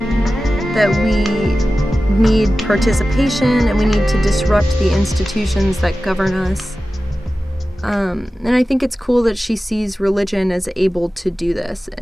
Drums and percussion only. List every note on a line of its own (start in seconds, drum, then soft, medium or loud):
0.25 darbuka tek medium
0.25 shaker medium
0.44 darbuka ka soft
0.44 shaker soft
0.60 shaker soft
0.92 kick medium
0.92 darbuka dum medium
0.92 shaker medium
1.10 darbuka ka soft
1.10 shaker soft
1.26 finger snap loud
1.26 shaker soft
1.44 kick loud
1.60 shaker medium
1.78 darbuka dum medium
1.78 shaker soft
1.92 kick loud
1.92 shaker soft
2.11 darbuka ka soft
2.24 darbuka tek medium
2.24 darbuka dum medium
2.24 shaker medium
2.44 darbuka ka soft
2.44 shaker soft
2.59 finger snap loud
2.59 shaker soft
2.78 darbuka ka soft
2.92 kick loud
2.92 darbuka tek medium
2.92 shaker medium
3.10 darbuka ka soft
3.10 shaker soft
3.26 shaker soft
3.44 darbuka dum medium
3.59 kick loud
3.59 darbuka tek medium
3.59 shaker medium
3.79 shaker soft
3.93 finger snap loud
3.93 shaker soft
4.27 shaker medium
4.46 shaker soft
4.60 kick loud
4.60 shaker soft
4.93 darbuka tek medium
4.93 darbuka dum medium
4.93 shaker medium
5.11 kick loud
5.11 darbuka ka soft
5.11 shaker soft
5.26 finger snap loud
5.26 shaker soft
5.60 shaker medium
5.78 darbuka ka soft
5.78 shaker soft
5.94 shaker soft
6.26 darbuka dum medium
6.26 shaker medium
6.44 darbuka ka soft
6.44 shaker soft
6.60 finger snap medium
6.60 shaker soft
6.78 kick medium
6.94 shaker medium
7.10 darbuka dum medium
7.10 shaker soft
7.26 kick loud
7.26 shaker soft
7.60 shaker medium
7.79 shaker soft
7.93 finger snap loud
7.93 shaker soft
8.26 kick medium
8.26 shaker medium
8.45 shaker soft
8.60 shaker soft
8.93 kick loud
8.93 shaker medium
9.12 shaker soft
9.26 finger snap medium
9.26 shaker soft
9.60 shaker medium
9.78 shaker soft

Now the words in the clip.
that we need participation and we need to disrupt the institutions that govern us um, and I think it's cool that she sees religion as able to do this.